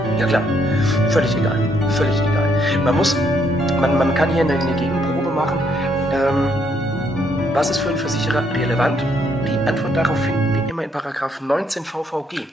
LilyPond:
<<
  \new Staff \with { instrumentName = "Pipe organ" } { \time 4/4 \key b \minor \tempo 4 = 67 << { cis''8 cis''8 d''8 e''8 fis''16 e''16 d''8 b'16 cis''16 d''8 | eis''16 d''16 cis''8 b'16 a'16 gis'8 a'16 b'16 cis''8 fis''4 | d''4 fis''4 e''8 cis''4. | } \\ { fis'2 d'2 | cis'1 | d'16 e'16 fis'16 e'16 d'16 fis'16 e'16 d'16 cis'4 cis'4 | } >> }
  \new Staff \with { instrumentName = "Pipe organ" } { \clef bass \time 4/4 \key b \minor <a,, a,>8 <fis,, fis,>16 <gis,, gis,>16 <a,, a,>16 <b,, b,>16 <a,, a,>16 <gis,, gis,>4~ <gis,, gis,>16 <fis,, fis,>8 <eis,, eis,>8~ | <eis,, eis,>2 <fis,, fis,>4 <gis,, gis,>8 <a,, a,>16 <b,, b,>16 | <fis,, fis,>8 <gis,, gis,>8 <a,, a,>8 <b,, b,>8 <cis, cis>16 <b,, b,>16 <a,, a,>8 <fis,, fis,>16 <gis,, gis,>16 <a,, a,>8 | }
>>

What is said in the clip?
Ja klar, völlig egal. Völlig egal. Man muss man, man kann hier eine, eine Gegenprobe machen. Ähm, was ist für einen Versicherer relevant? Die Antwort darauf finden wir immer in Paragraph 19 VVG.